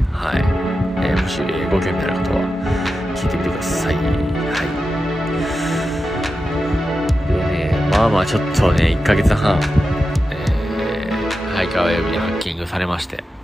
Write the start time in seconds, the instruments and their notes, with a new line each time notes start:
0.32 tine electric piano F#3 C#4 A4 E5, supersaw synth F#3 C#4 G#4 A4 E5
0.63 tine electric piano F#3 A3 C#4, supersaw synth F#3 C#4 G#4 A4 E5
0.67 tine electric piano E5
0.96 supersaw synth F#3 C#4 G#4 A4 F#5
1.18 clap
1.39 supersaw synth F#3 C#4 G#4 A4 E5
1.71 supersaw synth F#3 C#4 G#4 A4 E5
2.01 tine electric piano F#3 C#4 A4 E5, supersaw synth F#3 C#4 G#4 A4 E5
2.32 tine electric piano F#3 A3 C#4 E5, supersaw synth F#3 C#4 G#4 A4 E5
2.65 supersaw synth F#3 C#4 G#4 A4 F#5
2.87 clap
3.08 supersaw synth F#3 C#4 G#4 A4 E5
3.40 supersaw synth F#3 C#4 G#4 A4 E5
3.70 tine electric piano E3 D4 A4 E5, supersaw synth E3 D4 F#4 A4 E5
4.01 tine electric piano E3 D4 A4, supersaw synth E3 D4 F#4 A4 E5
4.05 tine electric piano E5
4.35 supersaw synth E3 D4 F#4 A4 F#5
4.56 clap
4.77 supersaw synth E3 D4 F#4 A4 E5
5.09 supersaw synth E3 D4 F#4 A4 E5
5.39 tine electric piano E3 D4 A4 E5, supersaw synth E3 D4 F#4 A4 E5
5.70 tine electric piano E3 D4 A4, supersaw synth E3 D4 F#4 A4 E5
5.74 tine electric piano E5
6.04 supersaw synth E3 D4 F#4 A4 F#5
6.25 clap
6.46 supersaw synth E3 D4 F#4 A4 E5
6.55 tine electric piano E3 D4 A4 E5
6.78 supersaw synth E3 D4 F#4 A4 F#5
6.87 tine electric piano E3 D4 A4 E5
7.08 tine electric piano D3 C#4 F#4 E5, supersaw synth D3 D4 F#4 C#5 E5, kick
7.39 tine electric piano D3 F#4 C#5, supersaw synth D3 D4 F#4 C#5 E5
7.43 tine electric piano E5
7.73 supersaw synth D3 D4 F#4 C#5 F#5
7.94 clap
8.15 supersaw synth D3 D4 F#4 C#5 E5
8.47 supersaw synth D3 D4 F#4 C#5 E5
8.77 tine electric piano D3 C#4 F#4 E5, supersaw synth D3 D4 F#4 C#5 E5, kick
9.08 tine electric piano D3 F#4 C#5, supersaw synth D3 D4 F#4 C#5 E5
9.12 tine electric piano E5
9.42 supersaw synth D3 D4 F#4 C#5 F#5
9.63 clap
9.84 supersaw synth D3 D4 F#4 C#5 E5
10.15 supersaw synth D3 D4 F#4 C#5 E5, kick
10.46 tine electric piano A3 G#4 B4 C#5, supersaw synth A3 E4 G#4 B4 C#5, kick
10.77 tine electric piano A3 G#4 B4, supersaw synth A3 E4 G#4 B4 C#5
10.81 tine electric piano C#5
11.11 supersaw synth A3 E4 G#4 B4 E5
11.32 clap
11.53 supersaw synth A3 E4 G#4 B4 C#5
11.85 supersaw synth A3 E4 G#4 B4 C#5
12.15 tine electric piano A3 G#4 B4 C#5, supersaw synth A3 E4 G#4 B4 C#5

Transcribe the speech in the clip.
はい。えー、もし、えー、ご興味ある方は、聞いてみてください。はい。でね、まあまあちょっとね、1ヶ月半、えー、ハイカーウェーブにハッキングされまして、